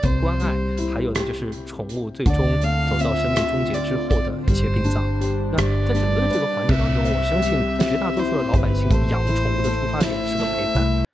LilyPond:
<<
  \new Staff \with { instrumentName = "Violin" } { \time 6/8 \key c \major \tempo 4. = 54 c''4 r2 | d''8 f''8 e''4 d''8 d''8 | c''4 r8 d''4. | e''4. e''8 c''8 b'8 |
c''4. e''4. | }
  \new Staff \with { instrumentName = "Analog synth pad" } { \time 6/8 \key c \major << { r2. | <d f'>2. | <g c''>4. <g b'>4. | <c' e''>2. |
<a c''>2. | } \\ { r2. | c'2. | d'2. | g'2. |
e'2. | } >> }
  \new Staff \with { instrumentName = "Felt piano" } { \time 6/8 \key c \major c8 g8 e'8 g'4. | d8 a8 c'8 f'4. | g8 d'8 g'8 g8 d'8 b'8 | c8 c'8 g8 c'8 e'8 c'8 |
a8 e'8 a8 e'8 a8 e'8 | }
  \new Staff \with { instrumentName = "Fingered electric bass" } { \clef bass \time 6/8 \key c \major c,2. | d,2. | g,,4. g,,4 r8 | c,2~ c,8 g,,8 |
a,,2~ a,,8 c,8 | }
  \new DrumStaff \with { instrumentName = "Drums" } \drummode { \time 6/8 <hh bd>8 hh8 hh8 <hh ss>8 hh8 hh8 | <hh bd>8 hh8 hh8 <hh ss>8 hh8 <hh bd>8 | <hh bd>8 hh8 hh8 <hh ss>8 <hh ss>8 hh8 | <cymc bd>8 hh8 hh8 <hh sn>8 hh8 <hh bd>8 |
<hh bd>8 hh8 hh8 <hh sn>8 <hh sn>8 hh8 | }
>>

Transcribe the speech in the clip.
关爱，还有呢就是宠物最终走到生命终结之后的一些殡葬。那在整个的这个环节当中，我相信绝大多数的老百姓养宠物的出发点是个陪伴。